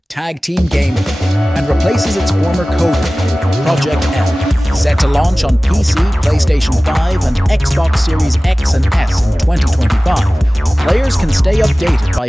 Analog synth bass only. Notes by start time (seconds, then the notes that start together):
4.75 D2
5.24 D1
5.63 D2
5.74 D2
6.23 D2
6.72 D2
7.21 D1
7.60 D2
7.70 D2
8.20 D2
8.69 D2
9.18 D1
9.56 D2
9.67 D2
10.16 D2
10.65 D2
11.15 D1
11.53 D2
11.64 D2
12.13 D2